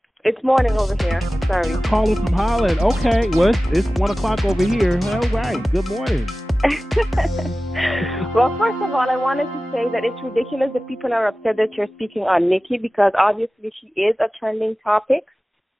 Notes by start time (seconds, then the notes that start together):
0.58 F3 C4, kick, closed hi-hat
0.68 F1 C4, open hi-hat, high woodblock
0.79 F1, open hi-hat
0.87 F1 F4, closed hi-hat
1.00 F3 F5, kick, clap, closed hi-hat
1.11 F2 A3, closed hi-hat, high woodblock
1.21 F1 F3, open hi-hat
1.32 F1 D#3, closed hi-hat
1.42 C4, kick, clap, closed hi-hat, high woodblock
1.53 F1 F4, closed hi-hat
1.63 F1 C4, open hi-hat
1.74 F1 D#3, closed hi-hat
1.85 F3, kick, clap, closed hi-hat, high woodblock
1.94 F1 C6, closed hi-hat
2.06 F1, open hi-hat
2.16 D#1, closed hi-hat, high woodblock
2.27 F3, kick, closed hi-hat
2.37 D#1 C4, open hi-hat
2.48 D#1, open hi-hat
2.59 D#1, closed hi-hat, high woodblock
2.69 F3, kick, clap, closed hi-hat
2.80 F1 A3, closed hi-hat
2.90 F1 F3, open hi-hat, high woodblock
3.01 F1 D#3
3.11 C4, kick, closed hi-hat
3.22 F1 F4, closed hi-hat
3.32 F1 C4, open hi-hat, high woodblock
3.43 F1 D#3, closed hi-hat
3.54 F3, kick, clap, closed hi-hat
3.64 A#1, closed hi-hat, high woodblock
3.75 A#1, open hi-hat
3.85 A#1, closed hi-hat
3.96 F#3, kick, closed hi-hat
4.06 F#1 C#4, open hi-hat, high woodblock
4.17 F#1, open hi-hat
4.26 F#1 C#6, closed hi-hat
4.38 F#3, kick, clap, closed hi-hat, high woodblock
4.49 F#2 A#3, closed hi-hat
4.59 F#1 F#3 F#5, open hi-hat
4.70 F#1 F3, closed hi-hat
4.80 C#4, kick, clap, closed hi-hat, high woodblock
4.91 F#1 F#4, closed hi-hat
5.01 F#1 C#4, open hi-hat
5.12 F#1 F3, closed hi-hat, high woodblock
5.23 F#3, kick, clap, closed hi-hat
5.33 F#1, closed hi-hat
5.44 F#1, open hi-hat
5.54 C#2, closed hi-hat, high woodblock
5.65 kick, closed hi-hat
5.75 open hi-hat
5.86 open hi-hat, high woodblock
5.97 closed hi-hat
6.07 kick, clap, closed hi-hat
6.18 closed hi-hat
6.28 open hi-hat, high woodblock
6.39 closed hi-hat
6.49 kick, closed hi-hat
6.60 closed hi-hat, high woodblock
6.71 open hi-hat
6.81 closed hi-hat
6.92 kick, clap, closed hi-hat
7.02 closed hi-hat, high woodblock
7.13 F1 F3 C4, kick, crash
7.19 F4
7.46 F5
7.53 C6